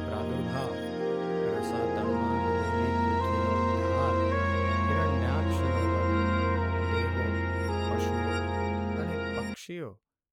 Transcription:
0.00 0.94 F2 medium
0.00 1.00 C3 medium
0.00 9.54 C3 medium
0.00 1.00 F3 medium
0.00 9.54 F3 medium
0.00 1.02 G#3 medium
0.00 9.54 A#3 medium
0.00 1.00 D#4 medium
0.00 9.54 A#4 medium
0.00 1.03 G#6 medium
0.98 9.54 F2 medium
0.98 9.54 E4 medium
0.98 1.56 G4 medium
0.98 9.54 A#4 medium
0.98 9.54 A#5 medium
1.29 9.54 G#3 medium
1.54 2.05 G#4 medium
2.03 2.12 C5 medium
2.11 3.22 A#4 medium
3.20 3.76 C5 medium
3.77 4.33 C5 medium
4.32 5.17 C#5 loud
5.44 6.58 C5 medium
6.56 7.70 A#4 medium
7.69 9.34 G#4 medium

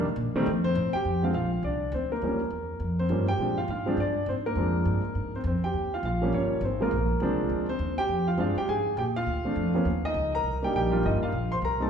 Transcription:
0.00 0.15 C3 medium
0.16 0.33 A#2 loud
0.34 0.46 D#3 medium
0.34 0.46 G3 medium
0.34 0.46 A3 medium
0.34 0.46 C4 medium
0.34 muted upright bass stroke soft
0.46 0.75 F2 medium
0.64 0.93 C4 medium
0.64 0.94 C5 loud
0.75 0.92 A2 loud
0.93 1.22 G4 medium
0.93 1.21 G5 loud
0.93 muted upright bass stroke soft
1.05 1.33 F2 medium
1.23 1.33 D3 medium
1.23 1.33 F3 medium
1.23 1.34 G#3 medium
1.23 1.34 C4 medium
1.23 1.30 F4 medium
1.23 1.29 F5 medium
1.34 1.62 A#1 medium
1.34 1.63 F4 medium
1.34 1.62 F5 medium
1.63 1.91 C2 medium
1.63 1.92 D4 medium
1.63 1.91 D5 medium
1.92 2.21 D2 medium
1.92 2.11 C4 medium
1.92 2.12 C5 medium
2.12 2.22 A#3 medium
2.12 3.02 A#4 medium
2.22 2.50 D#2 medium
2.22 2.38 F3 medium
2.22 2.38 G3 medium
2.22 2.39 A#3 medium
2.22 2.39 C#4 medium
2.50 2.79 E2 medium
2.80 3.08 F2 medium
2.99 3.27 C4 medium
2.99 3.26 C5 medium
3.09 3.37 G2 medium
3.09 3.26 F3 medium
3.09 3.26 G3 soft
3.09 3.26 A#3 medium
3.09 3.27 C#4 medium
3.28 3.56 G4 medium
3.28 3.58 G5 loud
3.38 3.67 A#2 medium
3.38 3.56 F3 medium
3.38 3.56 G#3 soft
3.38 3.56 C4 medium
3.38 3.56 D4 medium
3.58 3.69 F4 medium
3.58 3.69 F5 medium
3.68 3.96 G#2 medium
3.68 3.97 F4 medium
3.68 4.00 F5 medium
3.86 3.97 F3 medium
3.86 3.97 G#3 medium
3.86 3.97 C4 medium
3.86 3.98 D4 medium
3.97 4.26 G2 medium
3.97 4.27 D4 medium
3.97 4.29 D5 medium
4.26 4.55 G#2 medium
4.26 4.34 C4 medium
4.26 4.34 C5 medium
4.46 5.30 A#3 medium
4.46 5.36 A#4 medium
4.55 4.85 F2 medium
4.55 5.00 F3 medium
4.55 5.00 G#3 medium
4.55 5.00 C4 medium
4.55 5.01 D4 medium
4.85 5.14 G2 medium
5.15 5.43 G#2 medium
5.36 5.41 C4 medium
5.36 5.40 C5 medium
5.44 5.61 F2 medium
5.44 5.63 C4 medium
5.44 5.64 C5 medium
5.62 5.91 G4 medium
5.62 5.93 G5 medium
5.62 muted upright bass stroke soft
5.73 6.02 D#2 medium
5.94 6.04 F4 medium
5.94 6.04 F5 medium
6.03 6.32 A#1 medium
6.03 6.32 F4 medium
6.03 6.35 F5 medium
6.22 6.60 F3 medium
6.22 6.60 G3 medium
6.22 6.61 A#3 medium
6.22 6.34 C#4 medium
6.32 6.60 G1 medium
6.32 6.61 C#4 medium
6.32 6.61 C#5 medium
6.61 6.90 G#1 medium
6.61 6.81 C5 medium
6.65 6.80 C4 medium
6.81 6.91 F3 medium
6.81 6.91 G#3 medium
6.81 7.65 A#3 medium
6.81 6.91 C4 medium
6.81 6.92 F4 medium
6.81 7.72 A#4 medium
6.91 7.19 A#1 medium
7.20 7.49 C2 medium
7.20 7.65 F3 medium
7.20 7.65 G#3 medium
7.20 7.65 C4 medium
7.20 7.66 D4 medium
7.49 7.79 D2 medium
7.69 7.97 C4 medium
7.69 7.99 C5 loud
7.79 8.08 D#2 medium
7.98 8.26 G4 medium
7.98 8.25 G5 loud
8.08 8.37 F2 medium
8.28 8.39 F4 medium
8.28 8.39 F5 medium
8.38 8.55 G2 medium
8.38 8.54 F3 medium
8.38 8.54 G#3 medium
8.38 8.55 C4 medium
8.38 8.55 D4 medium
8.38 8.56 F4 medium
8.38 8.58 F5 medium
8.56 8.68 G4 medium
8.56 8.69 G5 medium
8.56 muted upright bass stroke soft
8.68 8.96 G#2 medium
8.68 8.96 G#4 medium
8.68 8.96 G#5 medium
8.97 9.26 A#2 medium
8.97 9.04 G4 medium
8.97 9.03 G5 medium
9.16 10.01 F4 medium
9.16 10.07 F5 loud
9.26 9.55 D2 medium
9.45 9.73 F3 medium
9.45 9.73 A3 medium
9.45 9.73 C4 medium
9.45 9.73 D4 medium
9.56 9.85 F2 medium
9.74 9.85 F3 medium
9.74 9.85 A#3 medium
9.74 9.85 B3 medium
9.74 9.85 C#4 medium
9.85 10.13 D#2 medium
10.05 10.32 D#4 medium
10.05 10.32 D#5 loud
10.14 10.43 C#2 medium
10.35 10.62 A#4 medium
10.35 10.64 A#5 loud
10.44 10.73 C2 medium
10.62 10.89 G3 medium
10.62 10.90 A#3 medium
10.62 10.90 D4 medium
10.62 10.91 D#4 medium
10.62 10.75 G4 medium
10.62 10.74 G5 medium
10.73 11.02 A#1 medium
10.73 11.05 G5 medium
10.78 11.03 G4 medium
10.91 11.30 G3 medium
10.91 11.30 A#3 medium
10.91 11.30 D4 medium
10.91 11.22 F4 medium
11.03 11.20 G1 medium
11.03 11.11 D#4 medium
11.03 11.11 D#5 medium
11.21 11.50 F4 medium
11.21 11.52 F5 medium
11.21 muted upright bass stroke soft
11.32 11.61 A#1 medium
11.52 11.57 C5 medium
11.52 11.57 C6 medium
11.62 11.90 C2 medium
11.62 11.80 A#4 medium
11.62 11.82 A#5 medium
11.80 11.90 G3 medium
11.80 11.90 A3 medium
11.80 11.90 C4 medium
11.80 11.90 D#4 medium
11.80 11.88 A4 medium
11.80 11.87 A5 medium

